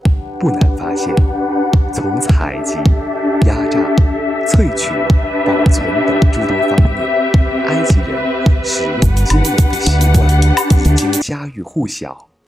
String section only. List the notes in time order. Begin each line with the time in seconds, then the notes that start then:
0.05 D4 G4 B4 F#5
2.29 D4 G4 A4 E5
4.54 D4 G4 B4
6.78 C4 B4
9.02 D4 G4 F#5